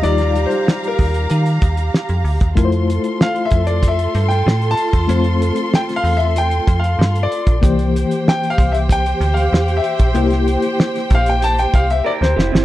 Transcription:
<<
  \new Staff \with { instrumentName = "Grand piano" } { \time 4/4 \key f \major \tempo 4 = 95 \tuplet 3/2 { d''4 c''8~ c''8 bes'4~ } bes'16 r4. r16 | r4 \tuplet 3/2 { f''8 e''8 d''8 e''4 g''8~ g''8 a''4~ } | a''16 r8. \tuplet 3/2 { g''8 f''8 e''8 g''4 f''8~ f''8 d''4~ } | d''16 r8. \tuplet 3/2 { g''8 f''8 e''8 g''4 f''8~ f''8 e''4~ } |
e''16 r4 r16 f''16 g''16 a''16 g''16 f''16 e''16 d''16 c''8. | }
  \new Staff \with { instrumentName = "String section" } { \time 4/4 \key f \major <g' f'' bes''>1 | <f' a' c'''>1~ | <f' a' c'''>1 | <g' c'' g''>1~ |
<g' c'' g''>1 | }
  \new Staff \with { instrumentName = "Clean electric guitar" } { \time 4/4 \key f \major r1 | r1 | r1 | r1 |
r2. <g' bes'>8 <e' g'>16 <c' e'>16 | }
  \new Staff \with { instrumentName = "Reed electric piano" } { \time 4/4 \key f \major <g ees' f' d''>1 | <a e' f' bes' c''>1 | <a c' f' c''>1 | <e bes g' c''>1 |
<bes e' g' c''>1 | }
  \new Staff \with { instrumentName = "FM bass" } { \clef bass \time 4/4 \key f \major ees,8. r8. ees,8 ees8 ees,8 r16 f,16 d,16 ees,16 | f,8. r8. f,4 g,8 a,8 r16 e,16 | f,8. r8. e,4 f,8 g,8 r16 bes,,16 | c,8. r8. c,4 d,8 e,8 r16 bes,,16 |
c,8. r8. bes,,4 c,8 r16 d,16 f,,16 g,,16 | }
  \new DrumStaff \with { instrumentName = "Drums" } \drummode { \time 4/4 hh16 <hh sn>16 hh16 hh16 sn16 hh16 <hho bd>16 hh16 hh16 hh16 <hh bd>16 hh16 sn16 hh16 hho16 <hh bd>16 | <hh bd>16 hh16 hh16 hh16 sn16 hh16 <hh bd>16 hh16 <hh bd>16 hh16 hh16 hh16 sn16 hh16 hh16 <hh bd>16 | hh16 hh16 hh16 hh16 sn16 <hh sn>16 hho16 hh16 hh16 hh16 <hh bd>16 hh16 sn16 hh16 hh16 <hh bd>16 | <hh bd>16 hh16 hh16 hh16 sn16 hh16 <hh bd>16 hh16 <hh bd>16 hh16 hh16 hh16 sn16 hh16 hh16 <hh bd>16 |
hh16 <hh sn>16 hh16 hh16 sn16 <hh sn>16 <hh bd>16 hh16 hh16 hh16 <hh bd>16 hh16 r16 sn16 sn16 sn16 | }
>>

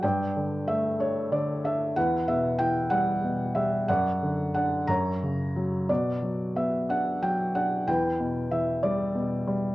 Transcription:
<<
  \new Staff \with { instrumentName = "Felt piano" } { \time 6/8 \key e \dorian \tempo 4. = 62 << { g''4 e''8 cis''8 d''8 e''8 | fis''8 e''8 g''8 fis''4 e''8 | fis''4 fis''8 ais''4 r8 | d''4 e''8 fis''8 g''8 fis''8 |
g''4 e''8 d''4 r8 | } \\ { d''4. r4. | b'4. r4. | d''4. cis''4. | fis'4. r4. |
b'4. r4. | } >> }
  \new Staff \with { instrumentName = "Felt piano" } { \clef bass \time 6/8 \key e \dorian g,8 d8 a8 d'8 d8 d'8 | e,8 b,8 e8 g8 b,8 g8 | fis,8 d8 d'8 fis,8 cis8 fis8 | b,8 fis8 b8 d'8 fis8 d'8 |
e,8 b,8 e8 g8 b,8 g8 | }
>>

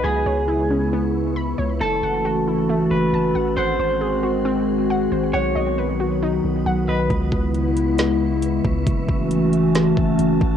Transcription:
<<
  \new Staff \with { instrumentName = "Synth texture" } { \time 4/4 \key cis \minor \tempo 4 = 136 << { <b' cis'''>1 | <a' e'''>1 | <gis' bis''>1 | <b' dis'''>1 |
<b' cis'''>1 | <fis' a''>1 | } \\ { e''1 | fis''1~ | fis''1 | fis''1 |
e''1~ | e''1 | } >> }
  \new Staff \with { instrumentName = "Synth pluck" } { \time 4/4 \key cis \minor b''8 cis''8 e'8 cis'8 b4 b''8 cis''8 | a''8 fis''8 fis'8 e'8 a4 a''8 fis''8 | fis''8 bis'8 gis'8 fis'8 bis4 fis''8 bis'8 | fis''8 dis''8 b'8 fis'8 dis'4 fis''8 dis''8 |
r1 | r1 | }
  \new Staff \with { instrumentName = "Clean electric guitar" } { \time 4/4 \key cis \minor gis'2. r4 | a'2~ a'8 b'4. | bis'2. r4 | cis''2 r4. b'8 |
r1 | r1 | }
  \new Staff \with { instrumentName = "Ambient pad" } { \time 4/4 \key cis \minor << { e'1 | fis'1 | fis'1~ | fis'1 |
e'1 | fis'1 | } \\ { <cis gis b>1 | <e a cis'>1 | <dis gis bis>1 | <dis fis b>1 |
<cis gis b>1 | <e a cis'>1 | } >> }
  \new Staff \with { instrumentName = "808-style bass" } { \clef bass \time 4/4 \key cis \minor cis,8 cis,2. cis,8 | fis,,8 fis,,2 fis,,8 fis,,8 a,,8 | gis,,8 gis,,2. gis,,8 | b,,8 b,,2 b,,8 b,,8 b,,8 |
cis,8 cis,2. cis,8 | fis,,8 fis,,2 fis,,8 fis,,8 a,,8 | }
  \new DrumStaff \with { instrumentName = "Drums" } \drummode { \time 4/4 r4 r4 r4 r4 | r4 r4 r4 r4 | r4 r4 r4 r4 | r4 r4 r4 r4 |
<hh bd>8 bd8 hh8 hh8 <hh sn>4 hh8 bd8 | <hh bd>8 bd8 hh8 hh8 <hh sn>8 bd8 hh8 bd8 | }
>>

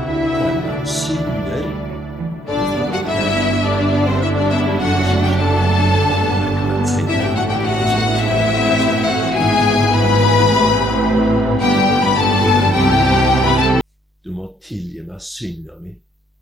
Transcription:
<<
  \new Staff \with { instrumentName = "Violin section" } { \time 4/4 \key g \major \tempo 4 = 105 e''4 d''2~ d''8 r8 | d''8. fis''16 e''4 d''8. c''16 e''16 d''16 e''8 | fis''8. g''16 a''2~ a''8 r8 | e''16 g''16 fis''16 g''16 fis''4 e''4. fis''8 |
gis''4 b''2~ b''8 r8 | g''8. b''16 a''4 g''4~ g''16 b''16 a''8 | }
  \new Staff \with { instrumentName = "Violin section" } { \time 4/4 \key g \major e''4 d''2~ d''8 r8 | d'8. fis'16 e'4 d'8. c'16 e'16 d'16 e'8 | fis'8. g'16 a'2~ a'8 r8 | e'16 g'16 fis'16 g'16 fis'4 e'4. fis'8 |
gis'4 b'2~ b'8 r8 | g'8. b'16 a'4 g'4~ g'16 b'16 a'8 | }
  \new Staff \with { instrumentName = "Viola section" } { \clef bass \time 4/4 \key g \major << { e'4 d'2~ d'8 r8 | d'1~ | d'1~ | d'2 c'2 |
b2 c'2 | b16 d'16 b16 d'16 b16 d'16 b16 d'16 c'16 e'16 c'16 e'16 c'16 e'16 c'16 e'16 | } \\ { r1 | d16 g16 b16 g16 d16 g16 b16 g16 d16 g16 b16 g16 d16 g16 b16 g16 | d16 fis16 a16 fis16 d16 fis16 a16 fis16 d16 g16 b16 g16 d16 g16 b16 g16 | c16 e16 a16 e16 c16 e16 a16 e16 c16 e16 a16 e16 c16 e16 a16 e16 |
e16 e16 e16 e16 e16 e16 e16 e16 c16 e16 c16 e16 c16 e16 c16 e16 | d16 g16 d16 g16 d16 g16 d16 g16 g16 e16 g16 e16 g16 e16 g16 e16 | } >> }
  \new Staff \with { instrumentName = "Cello section" } { \clef bass \time 4/4 \key g \major d4 d8 e8 fis8 g8 fis8 e8 | g,1 | fis,2 g,2 | a,1 |
gis,2 a,2 | g,2 c2 | }
  \new Staff \with { instrumentName = "Double bass section" } { \clef bass \time 4/4 \key g \major d,2.~ d,8 r8 | g,,1 | fis,,2 g,,2 | a,,1 |
gis,,2 a,,2 | g,,2 c,2 | }
>>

